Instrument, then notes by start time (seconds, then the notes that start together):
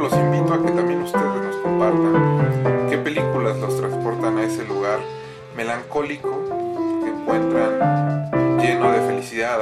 grand piano
0.12 D3 F4 C5
0.38 E3
0.64 F3
1.14 G3 G4 B4
1.65 F3
1.90 E3
2.14 D3 A4 B4
2.39 C3
2.65 B2 G4 D5
3.17 C3 A4 C5
3.68 G4
3.92 F4
4.19 E4
4.70 G4
4.94 A4
6.24 G4
6.51 F4
6.76 E4
7.02 D4
7.28 E3 C4 G5
7.55 C4
7.80 D3 D4 F5
8.07 E5
8.33 C3 E4 D5
8.58 F4
8.83 B2 G4 F5